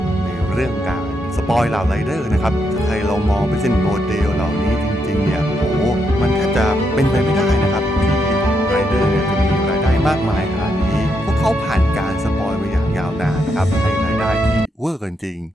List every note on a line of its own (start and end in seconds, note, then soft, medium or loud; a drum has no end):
0.00 2.27 A2 medium
0.00 0.41 F#3 medium
0.00 2.27 A3 medium
0.00 0.41 F#4 medium
0.00 2.27 F#4 medium
0.00 2.27 G#4 medium
0.00 2.27 C#5 medium
0.00 0.40 F#5 medium
0.00 2.27 F#5 medium
0.00 sub drop medium
0.06 0.11 F#2 soft
0.06 0.11 A3 soft
0.06 0.11 G#4 soft
0.06 taiko mid soft
0.29 0.34 F#2 soft
0.29 0.35 A3 medium
0.29 0.35 G#4 soft
0.39 0.46 F#2 medium
0.39 1.34 C#3 medium
0.39 0.46 A3 medium
0.39 1.33 C#4 medium
0.39 0.45 A4 medium
0.39 1.35 C#5 medium
0.39 taiko medium
0.53 0.58 F#2 soft
0.53 0.58 A3 soft
0.53 0.58 G#4 soft
0.53 taiko mid soft
0.64 0.70 F#2 soft
0.64 0.69 A3 soft
0.64 0.69 F#4 soft
0.76 0.81 F#2 medium
0.76 0.81 A3 soft
0.76 0.82 G#4 soft
0.88 0.93 F#2 medium
0.88 0.93 A3 medium
0.88 0.93 A4 medium
0.88 taiko medium
1.12 1.17 F#2 soft
1.12 1.16 A3 soft
1.12 1.17 F#4 medium
1.24 1.29 F#2 soft
1.24 1.29 A3 soft
1.24 1.29 G#4 medium
1.36 1.41 F#2 medium
1.36 1.82 C#3 medium
1.36 1.41 A3 medium
1.36 1.83 C#4 medium
1.36 1.41 A4 medium
1.36 1.83 C#5 medium
1.36 taiko medium
1.48 1.53 F#2 soft
1.48 1.53 A3 soft
1.48 1.53 G#4 medium
1.48 taiko mid soft
1.60 1.65 F#2 medium
1.60 1.65 A3 medium
1.60 1.65 F#4 medium
1.60 taiko mid medium
1.72 1.77 F#2 soft
1.72 1.76 A3 soft
1.72 1.76 G#4 medium
1.83 1.88 F#2 medium
1.83 2.30 F#3 medium
1.83 1.88 A3 medium
1.83 2.30 F#4 medium
1.83 1.88 A4 medium
1.83 2.29 F#5 medium
1.83 taiko medium
1.95 2.00 F#2 medium
1.95 2.00 A3 medium
1.95 2.00 G#4 medium
1.95 taiko mid soft
2.18 2.24 F#2 medium
2.18 2.23 A3 medium
2.18 2.23 G#4 medium
2.30 2.36 D2 medium
2.30 5.91 A2 medium
2.30 2.78 F#3 medium
2.30 5.91 A3 medium
2.30 2.35 A3 medium
2.30 6.05 A3 medium
2.30 6.06 D4 medium
2.30 2.78 F#4 loud
2.30 2.35 A4 medium
2.30 6.09 A4 medium
2.30 6.06 D5 medium
2.30 5.77 D5 medium
2.30 6.05 D5 medium
2.30 2.77 F#5 medium
2.30 6.05 F#5 medium
2.30 taiko loud
2.42 2.48 D2 medium
2.42 2.47 A3 medium
2.42 2.47 F#4 soft
2.42 taiko mid soft
2.54 2.60 D2 medium
2.54 2.59 A3 medium
2.54 2.59 D4 medium
2.66 2.72 D2 medium
2.66 2.71 A3 soft
2.66 2.71 F#4 medium
2.77 2.84 D2 medium
2.77 3.02 G#3 medium
2.77 2.83 A3 medium
2.77 3.02 G#4 loud
2.77 2.83 A4 medium
2.77 3.01 G#5 medium
2.77 taiko medium
3.01 3.07 D2 medium
3.01 3.06 A3 medium
3.01 3.14 A3 medium
3.01 3.07 D4 soft
3.01 3.14 A4 loud
3.01 3.14 A5 medium
3.12 3.19 D2 medium
3.12 3.26 G#3 medium
3.12 3.18 A3 medium
3.12 3.19 F#4 medium
3.12 3.25 G#5 medium
3.16 3.27 G#4 medium
3.24 3.31 D2 medium
3.24 4.21 F#3 medium
3.24 3.30 A3 medium
3.24 4.21 F#4 loud
3.24 3.30 A4 medium
3.24 4.20 F#5 medium
3.24 taiko medium
3.37 3.43 D2 medium
3.37 3.42 A3 medium
3.37 3.42 F#4 medium
3.37 taiko mid soft
3.48 3.55 D2 medium
3.48 3.54 A3 medium
3.48 3.53 D4 medium
3.48 taiko mid medium
3.61 3.67 D2 medium
3.61 3.66 A3 medium
3.61 3.66 F#4 medium
3.72 3.79 D2 medium
3.72 3.77 A3 medium
3.72 3.77 A4 medium
3.72 taiko medium
3.84 3.91 D2 medium
3.84 3.89 A3 medium
3.84 3.89 F#4 medium
3.84 taiko mid soft
4.08 4.14 D2 medium
4.08 4.13 A3 medium
4.08 4.13 F#4 medium
4.19 4.26 D2 medium
4.19 5.13 D3 medium
4.19 4.24 A3 medium
4.19 4.98 D4 loud
4.19 4.24 A4 medium
4.19 5.12 D5 medium
4.19 taiko medium
4.31 4.38 D2 medium
4.31 4.36 A3 medium
4.31 4.36 F#4 medium
4.31 taiko mid soft
4.43 4.49 D2 medium
4.43 4.48 A3 medium
4.43 4.49 D4 medium
4.55 4.62 D2 medium
4.55 4.60 A3 medium
4.55 4.60 F#4 medium
4.67 4.73 D2 medium
4.67 4.71 A3 loud
4.67 4.72 A4 medium
4.67 taiko medium
4.90 4.97 D2 medium
4.90 4.95 A3 medium
4.90 4.95 D4 medium
5.01 5.09 D2 medium
5.01 5.06 A3 medium
5.01 5.06 F#4 medium
5.14 5.19 D2 medium
5.14 5.61 D3 medium
5.14 5.19 A3 medium
5.14 5.61 D4 loud
5.14 5.19 A4 medium
5.14 5.61 D5 medium
5.14 taiko medium
5.26 5.31 D2 medium
5.26 5.31 A3 medium
5.26 5.31 F#4 medium
5.26 taiko mid medium
5.37 5.43 D2 medium
5.37 5.42 A3 medium
5.37 5.42 D4 medium
5.37 taiko mid medium
5.49 5.54 D2 medium
5.49 5.54 A3 medium
5.49 5.54 F#4 medium
5.60 5.66 D2 medium
5.60 6.09 F#3 loud
5.60 5.65 A3 loud
5.60 6.08 F#4 loud
5.60 5.65 A4 medium
5.60 6.08 F#5 loud
5.60 taiko medium
5.72 5.78 D2 medium
5.72 5.77 A3 medium
5.72 5.77 F#4 medium
5.72 taiko mid medium
5.96 6.02 D2 medium
5.96 6.01 A3 medium
5.96 6.01 F#4 medium
6.07 6.13 G1 loud
6.07 9.81 G2 medium
6.07 6.56 G3 loud
6.07 6.12 B3 loud
6.07 9.85 B3 medium
6.07 9.81 B3 medium
6.07 9.81 D4 medium
6.07 6.12 G4 medium
6.07 9.85 G4 medium
6.07 6.55 G4 loud
6.07 9.81 D5 medium
6.07 10.76 D5 medium
6.07 9.82 D5 loud
6.07 6.57 G5 loud
6.07 9.86 B5 medium
6.07 taiko loud
6.20 6.25 G1 medium
6.20 6.25 B3 medium
6.20 6.25 D4 medium
6.20 taiko mid medium
6.32 6.37 G1 medium
6.32 6.37 B3 medium
6.43 6.48 G1 medium
6.43 6.48 B3 medium
6.43 6.48 D4 medium
6.54 6.60 G1 loud
6.54 6.79 A3 loud
6.54 6.59 B3 loud
6.54 6.59 G4 loud
6.54 6.79 A4 loud
6.54 6.79 A5 loud
6.54 taiko medium
6.78 6.83 G1 medium
6.78 6.83 B3 medium
6.78 6.91 B3 loud
6.78 6.90 B4 loud
6.78 6.91 B5 medium
6.90 6.96 G1 medium
6.90 7.03 A3 medium
6.90 6.95 B3 medium
6.90 6.95 D4 medium
6.90 7.03 A4 loud
6.90 7.04 A5 medium
7.02 7.08 G1 loud
7.02 7.95 G3 loud
7.02 7.07 B3 loud
7.02 7.07 G4 loud
7.02 7.95 G4 loud
7.02 7.96 G5 loud
7.02 taiko medium
7.14 7.19 G1 medium
7.14 7.19 B3 medium
7.14 7.19 D4 medium
7.14 taiko mid medium
7.26 7.31 G1 medium
7.26 7.31 B3 medium
7.26 taiko mid medium
7.38 7.43 G1 medium
7.38 7.43 B3 medium
7.38 7.43 D4 medium
7.49 7.54 G1 loud
7.49 7.54 B3 medium
7.49 7.54 G4 loud
7.49 taiko medium
7.61 7.66 G1 medium
7.61 7.66 B3 medium
7.61 7.66 D4 medium
7.61 taiko mid medium
7.84 7.90 G1 medium
7.84 7.89 B3 medium
7.84 7.89 D4 medium
7.96 8.01 G1 loud
7.96 8.43 G3 loud
7.96 8.00 B3 medium
7.96 8.01 G4 loud
7.96 8.43 G4 loud
7.96 8.43 G5 loud
7.96 taiko loud
8.08 8.13 G1 medium
8.08 8.13 B3 medium
8.08 8.13 D4 medium
8.08 taiko mid medium
8.20 8.25 G1 medium
8.20 8.25 B3 medium
8.31 8.37 G1 medium
8.31 8.36 B3 medium
8.31 8.36 D4 medium
8.43 8.48 G1 medium
8.43 8.67 A3 loud
8.43 8.48 B3 loud
8.43 8.48 G4 loud
8.43 8.67 A4 loud
8.43 8.67 A5 loud
8.43 taiko medium
8.66 8.72 G1 medium
8.66 8.71 B3 medium
8.66 8.79 B3 medium
8.66 8.79 B4 loud
8.66 8.78 B5 loud
8.78 8.84 G1 medium
8.78 8.91 A3 medium
8.78 8.83 B3 medium
8.78 8.83 D4 medium
8.78 8.92 A4 loud
8.78 8.91 A5 medium
8.89 8.96 G1 medium
8.89 9.84 G3 loud
8.89 8.94 B3 loud
8.89 8.94 G4 loud
8.89 9.86 G4 loud
8.89 9.85 G5 loud
8.89 taiko medium
9.01 9.07 G1 medium
9.01 9.06 B3 medium
9.01 9.06 D4 medium
9.01 taiko mid medium
9.13 9.19 G1 medium
9.13 9.18 B3 medium
9.13 taiko mid medium
9.25 9.31 G1 medium
9.25 9.31 B3 medium
9.25 9.30 D4 medium
9.36 9.43 G1 loud
9.36 9.42 B3 medium
9.36 9.41 G4 medium
9.36 taiko medium
9.49 9.54 G1 medium
9.49 9.54 B3 medium
9.49 9.54 D4 medium
9.49 taiko mid medium
9.72 9.78 G1 medium
9.72 9.77 B3 medium
9.72 9.77 D4 medium
9.85 9.90 A1 loud
9.85 13.44 A2 medium
9.85 10.33 E3 loud
9.85 13.69 A3 medium
9.85 13.43 A3 medium
9.85 9.90 C#4 medium
9.85 9.89 E4 medium
9.85 13.68 E4 medium
9.85 10.34 E4 loud
9.85 13.69 A4 medium
9.85 13.43 C#5 loud
9.85 13.71 E5 medium
9.85 10.33 E5 loud
9.85 13.47 A5 medium
9.85 taiko loud
9.97 10.02 A1 medium
9.97 10.02 C#4 medium
9.97 taiko mid soft
10.09 10.14 A1 medium
10.09 10.13 A3 medium
10.09 10.13 C#4 medium
10.20 10.26 A1 medium
10.20 10.25 C#4 medium
10.32 10.38 A1 medium
10.32 10.56 F#3 medium
10.32 10.37 C#4 medium
10.32 10.37 E4 medium
10.32 10.56 F#4 loud
10.32 10.56 F#5 medium
10.32 taiko medium
10.56 10.62 A1 medium
10.56 10.68 G#3 medium
10.56 10.61 A3 medium
10.56 10.61 C#4 medium
10.56 10.69 G#4 loud
10.56 10.68 G#5 medium
10.68 10.74 A1 medium
10.68 10.80 F#3 medium
10.68 10.73 C#4 medium
10.68 10.81 F#4 medium
10.68 10.80 F#5 medium
10.80 10.86 A1 medium
10.80 11.28 E3 medium
10.80 10.85 C#4 medium
10.80 10.85 E4 medium
10.80 11.29 E4 loud
10.80 13.51 C#5 medium
10.80 11.27 E5 medium
10.80 taiko medium
10.92 10.98 A1 medium
10.92 10.97 C#4 medium
10.92 taiko mid medium
11.04 11.10 A1 medium
11.04 11.09 A3 medium
11.04 11.09 C#4 medium
11.04 taiko mid medium
11.15 11.21 A1 medium
11.15 11.20 C#4 medium
11.28 11.33 A1 medium
11.28 11.76 C#3 medium
11.28 11.62 C#4 medium
11.28 11.33 C#4 medium
11.28 11.33 E4 medium
11.28 11.76 C#5 medium
11.28 taiko medium
11.39 11.46 A1 medium
11.39 11.45 C#4 medium
11.39 taiko mid medium
11.64 11.70 A1 medium
11.64 11.69 C#4 medium
11.75 11.82 A1 medium
11.75 13.45 C#3 medium
11.75 13.43 C#4 medium
11.75 11.81 C#4 medium
11.75 11.81 E4 medium
11.75 13.45 C#5 medium
11.75 taiko loud
11.75 cymbal swell medium
11.89 11.94 A1 soft
11.89 11.94 C#4 soft
11.89 taiko mid medium
12.01 12.07 A1 soft
12.01 12.06 A3 soft
12.01 12.06 C#4 soft
12.13 12.19 A1 soft
12.13 12.18 C#4 soft
12.24 12.30 A1 medium
12.24 12.30 C#4 medium
12.24 12.30 E4 medium
12.24 taiko medium
12.49 12.55 A1 soft
12.49 12.55 A3 soft
12.49 12.55 C#4 soft
12.62 12.68 A1 soft
12.62 12.67 C#4 soft
12.74 12.79 A1 medium
12.74 12.79 C#4 medium
12.74 12.79 E4 medium
12.74 taiko medium
12.86 12.92 A1 soft
12.86 12.91 C#4 soft
12.86 taiko mid soft
12.98 13.04 A1 medium
12.98 13.03 A3 medium
12.98 13.03 C#4 soft
12.98 taiko mid medium
13.10 13.16 A1 soft
13.10 13.15 C#4 medium
13.23 13.28 A1 medium
13.23 13.28 C#4 medium
13.23 13.28 E4 medium
13.23 taiko mid medium
13.35 13.40 A1 soft
13.35 13.41 C#4 medium
13.35 taiko mid medium
13.48 taiko high medium
13.60 13.65 A1 soft
13.60 13.65 C#4 medium
13.60 taiko low medium
13.70 13.77 A1 medium
13.70 13.77 A2 loud
13.70 14.65 E3 medium
13.70 14.65 A3 medium
13.70 13.77 A3 medium
13.70 14.17 C#4 loud
13.70 14.65 E4 medium
13.70 13.77 E4 medium
13.70 14.65 A4 medium
13.70 14.65 C#5 medium
13.70 14.16 C#5 medium
13.70 14.16 C#5 loud
13.70 14.21 C#5 loud
13.70 taiko loud
13.70 sub drop medium
13.84 13.89 A2 medium
13.84 13.89 A3 medium
13.84 13.89 E4 medium
13.96 14.01 A1 medium
13.96 14.01 A2 medium
13.96 14.01 A3 medium
13.96 14.01 E4 medium
14.08 14.13 A2 loud
14.08 14.13 A3 medium
14.08 14.13 E4 loud
14.08 taiko medium
14.19 14.25 A1 medium
14.19 14.25 A2 medium
14.19 14.25 A3 medium
14.19 14.25 E4 medium
14.19 14.65 E4 loud
14.19 14.65 E5 loud
14.19 14.65 E5 medium
14.19 14.65 E5 loud
14.32 14.37 A2 medium
14.32 14.36 A3 medium
14.32 14.36 E4 medium
14.44 14.49 A1 medium
14.44 14.49 A2 loud
14.44 14.49 A3 medium
14.44 14.49 E4 medium
14.44 taiko medium
14.55 14.61 A2 medium
14.55 14.60 A3 medium
14.55 14.60 E4 medium
14.55 taiko low-mid medium